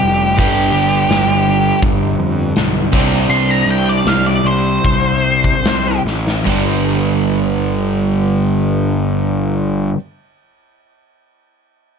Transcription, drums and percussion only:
0.39 kick loud
0.39 closed hi-hat medium
1.10 snare medium
1.10 closed hi-hat medium
1.83 kick loud
1.83 closed hi-hat medium
2.56 snare loud
2.56 closed hi-hat medium
2.93 kick medium
3.30 closed hi-hat soft
4.06 snare medium
4.06 closed hi-hat soft
4.85 kick medium
4.85 closed hi-hat soft
5.44 kick medium
5.65 snare loud
5.65 closed hi-hat medium
6.07 snare soft
6.27 snare medium
6.47 kick medium
6.47 ride medium

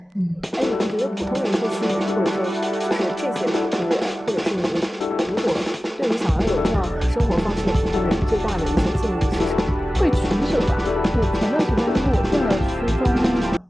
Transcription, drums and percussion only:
0.43 kick loud
0.43 closed hi-hat medium
0.53 snare soft
0.61 snare soft
0.61 closed hi-hat medium
0.80 snare medium
0.80 closed hi-hat medium
0.90 kick medium
0.99 closed hi-hat medium
1.17 closed hi-hat medium
1.35 kick medium
1.35 closed hi-hat medium
1.44 snare soft
1.53 snare loud
1.53 closed hi-hat medium
1.63 snare soft
1.71 snare soft
1.71 closed hi-hat medium
1.82 snare soft
1.89 kick medium
1.89 closed hi-hat medium
2.00 snare soft
2.08 closed hi-hat medium
2.26 snare medium
2.26 closed hi-hat medium
2.35 kick medium
2.44 open hi-hat medium
2.54 closed hi-hat soft
2.62 closed hi-hat medium
2.73 closed hi-hat soft
2.80 closed hi-hat medium
2.91 snare loud
2.99 snare medium
2.99 closed hi-hat medium
3.10 kick medium
3.17 closed hi-hat medium
3.36 kick loud
3.36 closed hi-hat medium
3.46 snare soft
3.54 snare soft
3.54 closed hi-hat medium
3.71 snare loud
3.71 closed hi-hat medium
3.82 kick medium
3.91 snare loud
3.91 closed hi-hat medium
4.01 snare medium
4.01 closed hi-hat medium
4.05 snare medium
4.05 closed hi-hat medium
4.09 closed hi-hat medium
4.27 kick medium
4.27 closed hi-hat medium
4.37 snare soft
4.46 snare loud
4.46 closed hi-hat medium
4.57 snare soft
4.64 snare medium
4.64 closed hi-hat medium
4.75 snare medium
4.82 snare loud
4.82 closed hi-hat medium
4.92 snare soft
5.01 closed hi-hat medium
5.19 snare loud
5.19 closed hi-hat medium
5.29 kick medium
5.37 snare medium
5.37 closed hi-hat medium
5.47 snare loud
5.47 closed hi-hat medium
5.55 snare medium
5.55 closed hi-hat medium
5.60 snare medium
5.60 closed hi-hat medium
5.66 snare medium
5.66 closed hi-hat medium
5.74 kick medium
5.74 closed hi-hat medium
5.84 snare medium
6.02 snare soft
6.10 snare medium
6.20 snare medium
6.29 kick loud
6.29 closed hi-hat medium
6.39 snare medium
6.47 snare soft
6.47 closed hi-hat medium
6.65 snare loud
6.65 closed hi-hat medium
6.75 kick medium
6.84 closed hi-hat medium
7.02 closed hi-hat medium
7.20 kick medium
7.20 closed hi-hat medium
7.30 snare soft
7.38 snare loud
7.38 closed hi-hat medium
7.48 snare soft
7.57 snare soft
7.57 closed hi-hat medium
7.66 snare soft
7.75 kick loud
7.75 closed hi-hat medium
7.85 snare soft
7.93 closed hi-hat medium
8.11 snare loud
8.11 closed hi-hat medium
8.22 kick medium
8.29 open hi-hat medium
8.40 closed hi-hat soft
8.48 closed hi-hat medium
8.58 closed hi-hat soft
8.67 closed hi-hat medium
8.77 snare loud
8.84 snare loud
8.84 closed hi-hat medium
8.95 kick medium
9.03 closed hi-hat medium
9.21 kick loud
9.21 closed hi-hat medium
9.32 snare medium
9.40 snare medium
9.40 closed hi-hat medium
9.58 snare loud
9.58 closed hi-hat medium
9.68 kick medium
9.95 closed hi-hat medium
10.13 kick medium
10.13 closed hi-hat medium
10.24 snare soft
10.31 snare loud
10.31 closed hi-hat medium
10.41 snare medium
10.50 snare soft
10.50 closed hi-hat medium
10.60 snare medium
10.67 kick loud
10.67 closed hi-hat medium
10.78 snare soft
10.85 closed hi-hat medium
11.04 snare loud
11.04 closed hi-hat medium
11.14 kick medium
11.22 kick medium
11.22 closed hi-hat medium
11.33 snare soft
11.41 snare soft
11.41 closed hi-hat medium
11.59 snare medium
11.59 closed hi-hat medium
11.69 kick medium
11.77 snare loud
11.77 closed hi-hat medium
11.95 snare loud
11.95 closed hi-hat medium
12.06 kick medium
12.14 kick loud
12.14 closed hi-hat medium
12.24 snare medium
12.32 snare medium
12.32 closed hi-hat medium
12.50 snare loud
12.50 closed hi-hat medium
12.61 kick medium
12.68 closed hi-hat medium
12.88 closed hi-hat medium
13.05 kick medium
13.05 closed hi-hat medium
13.15 snare medium
13.24 snare loud
13.24 closed hi-hat medium
13.34 snare soft
13.41 snare soft
13.41 closed hi-hat medium
13.52 snare soft

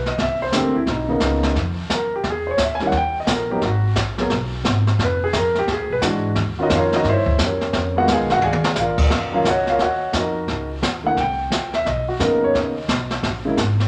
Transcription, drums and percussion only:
0.06 snare soft
0.18 brush sweep soft
0.18 kick soft
0.18 snare soft
0.52 kick soft
0.52 snare medium
0.52 hi-hat pedal medium
0.86 brush sweep soft
0.86 kick soft
0.86 snare soft
1.20 kick soft
1.20 snare medium
1.20 hi-hat pedal soft
1.43 snare soft
1.55 brush sweep soft
1.55 kick soft
1.55 snare soft
1.89 kick soft
1.89 snare medium
1.89 hi-hat pedal medium
2.24 brush sweep soft
2.24 kick soft
2.24 snare soft
2.58 kick soft
2.58 snare medium
2.58 hi-hat pedal medium
2.80 snare soft
2.92 brush sweep soft
2.92 kick soft
2.92 snare soft
3.27 kick soft
3.27 snare medium
3.27 hi-hat pedal medium
3.61 brush sweep soft
3.61 kick soft
3.61 snare soft
3.96 kick soft
3.96 snare medium
3.96 hi-hat pedal soft
4.18 snare soft
4.30 brush sweep medium
4.30 kick soft
4.30 snare soft
4.65 kick soft
4.65 snare medium
4.65 hi-hat pedal soft
4.87 snare soft
4.99 brush sweep soft
4.99 kick soft
4.99 snare soft
5.33 kick soft
5.33 snare medium
5.33 hi-hat pedal soft
5.55 snare soft
5.67 brush sweep soft
5.67 kick soft
5.67 snare soft
6.02 kick soft
6.02 snare medium
6.02 hi-hat pedal medium
6.35 brush sweep medium
6.35 kick soft
6.35 snare soft
6.70 kick soft
6.70 snare medium
6.70 hi-hat pedal medium
6.92 snare soft
7.04 brush sweep soft
7.04 kick soft
7.04 snare soft
7.26 kick medium
7.39 snare medium
7.39 hi-hat pedal medium
7.61 snare soft
7.73 brush sweep soft
7.73 kick soft
7.73 snare soft
8.07 kick soft
8.07 snare medium
8.07 hi-hat pedal medium
8.30 snare soft
8.41 high tom soft
8.53 high tom medium
8.64 snare medium
8.76 snare medium
8.76 hi-hat pedal medium
8.98 kick medium
8.98 crash medium
9.10 brush sweep soft
9.10 kick soft
9.10 snare soft
9.45 kick soft
9.45 snare medium
9.45 hi-hat pedal soft
9.67 snare soft
9.79 brush sweep soft
9.79 kick soft
9.79 snare soft
10.13 kick soft
10.13 snare medium
10.13 hi-hat pedal soft
10.48 brush sweep soft
10.48 kick soft
10.48 snare soft
10.82 kick soft
10.82 snare medium
10.82 hi-hat pedal medium
11.17 brush sweep soft
11.17 kick soft
11.17 snare soft
11.51 kick soft
11.51 snare medium
11.51 hi-hat pedal medium
11.73 snare soft
11.85 brush sweep soft
11.85 kick soft
11.85 snare soft
12.20 kick soft
12.20 snare medium
12.20 hi-hat pedal soft
12.54 brush sweep medium
12.54 kick soft
12.54 snare soft
12.88 kick soft
12.88 snare medium
12.88 hi-hat pedal medium
13.10 snare soft
13.23 brush sweep medium
13.23 kick soft
13.23 snare soft
13.57 kick soft
13.57 snare medium
13.57 hi-hat pedal medium
13.80 snare soft

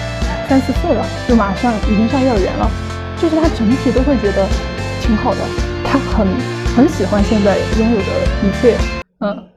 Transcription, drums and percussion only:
0.21 kick loud
0.21 snare loud
0.21 closed hi-hat medium
0.49 open hi-hat medium
0.75 kick loud
0.75 closed hi-hat medium
1.03 open hi-hat medium
1.29 kick loud
1.29 snare loud
1.57 open hi-hat medium
1.83 kick loud
1.83 closed hi-hat medium
2.10 open hi-hat medium
2.36 kick loud
2.36 snare loud
2.36 closed hi-hat medium
2.63 kick loud
2.63 open hi-hat medium
2.90 closed hi-hat medium
3.17 open hi-hat medium
3.44 kick loud
3.44 snare loud
3.44 closed hi-hat medium
3.71 open hi-hat medium
3.97 kick loud
3.97 closed hi-hat medium
4.24 open hi-hat medium
4.51 kick loud
4.51 snare loud
4.51 closed hi-hat medium
4.78 open hi-hat medium
5.04 kick loud
5.04 closed hi-hat medium
5.32 open hi-hat medium
5.58 kick loud
5.58 snare loud
5.58 closed hi-hat medium
5.85 open hi-hat medium
6.11 kick loud
6.11 closed hi-hat medium
6.39 open hi-hat medium
6.65 kick loud
6.65 snare loud
6.65 closed hi-hat medium
6.92 open hi-hat medium
7.19 kick loud
7.19 crash loud
7.46 open hi-hat medium
7.72 kick loud
7.72 snare loud
7.72 ride medium
7.99 open hi-hat medium
8.26 kick loud
8.26 hi-hat pedal medium
8.26 ride medium
8.53 open hi-hat medium
8.79 kick loud
8.79 snare loud
8.79 hi-hat pedal medium
8.79 ride medium

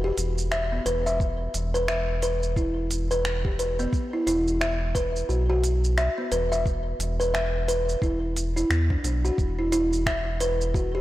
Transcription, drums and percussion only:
0.18 open hi-hat medium
0.18 shaker medium
0.38 shaker soft
0.52 finger snap medium
0.52 shaker soft
0.86 open hi-hat medium
0.86 shaker medium
1.07 shaker soft
1.20 kick loud
1.20 shaker soft
1.54 open hi-hat medium
1.54 shaker medium
1.75 shaker soft
1.88 finger snap medium
1.88 shaker soft
2.22 open hi-hat medium
2.22 shaker medium
2.43 shaker soft
2.56 kick loud
2.56 shaker soft
2.91 open hi-hat medium
2.91 shaker medium
3.11 shaker soft
3.25 finger snap medium
3.25 shaker soft
3.45 kick loud
3.59 open hi-hat medium
3.59 shaker medium
3.79 shaker soft
3.93 kick loud
3.93 shaker soft
4.27 open hi-hat medium
4.27 shaker medium
4.48 shaker soft
4.61 finger snap medium
4.61 shaker soft
4.95 kick loud
4.95 open hi-hat medium
4.95 shaker medium
5.16 shaker soft
5.30 shaker soft
5.64 open hi-hat medium
5.64 shaker medium
5.84 shaker soft
5.98 finger snap medium
5.98 shaker soft
6.32 open hi-hat medium
6.32 shaker medium
6.53 shaker soft
6.66 kick loud
6.66 shaker soft
7.00 open hi-hat medium
7.00 shaker medium
7.21 shaker soft
7.35 finger snap loud
7.35 shaker soft
7.69 open hi-hat medium
7.69 shaker medium
7.89 shaker soft
8.02 kick loud
8.02 shaker soft
8.37 open hi-hat medium
8.37 shaker medium
8.57 shaker soft
8.71 finger snap medium
8.71 shaker soft
8.90 kick loud
9.04 open hi-hat medium
9.04 shaker medium
9.25 shaker soft
9.38 kick loud
9.38 shaker soft
9.72 open hi-hat medium
9.72 shaker medium
9.93 shaker soft
10.06 finger snap loud
10.06 kick loud
10.06 shaker soft
10.40 open hi-hat medium
10.40 shaker medium
10.61 shaker soft
10.74 kick loud
10.74 shaker soft

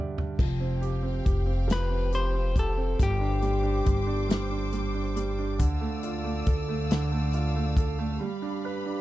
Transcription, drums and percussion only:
0.18 floor tom medium
0.39 kick medium
0.39 crash medium
0.83 closed hi-hat soft
1.26 kick medium
1.26 closed hi-hat soft
1.70 snare loud
1.70 closed hi-hat medium
2.13 closed hi-hat soft
2.56 kick medium
2.56 closed hi-hat soft
2.99 kick medium
2.99 closed hi-hat medium
3.42 closed hi-hat soft
3.86 kick medium
3.86 closed hi-hat soft
4.30 snare loud
4.30 closed hi-hat medium
4.73 closed hi-hat soft
5.17 closed hi-hat soft
5.59 kick medium
5.59 closed hi-hat medium
6.03 closed hi-hat medium
6.46 kick medium
6.46 closed hi-hat soft
6.91 snare loud
6.91 closed hi-hat medium
7.33 closed hi-hat soft
7.77 kick medium
7.77 closed hi-hat soft

